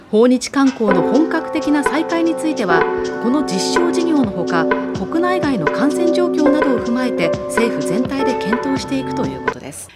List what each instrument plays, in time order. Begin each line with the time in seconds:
0.43 ambient pad C4 F#4 D5
0.67 shaker
0.88 felt piano C4, cross-stick
0.93 felt piano F#4
0.98 felt piano A4
1.15 shaker
1.62 shaker
1.86 cross-stick, shaker
2.10 shaker
2.26 shaker
2.57 shaker
2.70 felt piano F#4
2.75 felt piano A4
2.81 cross-stick
3.05 shaker
3.52 shaker
3.76 cross-stick, shaker
4.00 shaker
4.16 shaker
4.24 kick
4.48 shaker
4.71 cross-stick
4.95 kick, shaker
5.43 kick, shaker
5.67 cross-stick, shaker
5.91 shaker
6.07 shaker
6.38 shaker
6.46 felt piano C5
6.62 cross-stick
6.78 kick
6.86 shaker
7.22 felt piano D5
7.34 kick, shaker
7.57 cross-stick, shaker
7.81 shaker
7.97 shaker
8.05 sub bass D1, ambient pad C4 F#4 D5, kick
8.19 felt piano A4
8.29 shaker
8.53 cross-stick
8.76 sub bass F#1, kick, shaker
9.24 sub bass D1, kick, shaker
9.48 cross-stick, shaker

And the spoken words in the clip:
访日观光の本格的な再开についてはこの実证事业のほか国内外の感染状况などを踏まえて政府全体で检讨していくということです。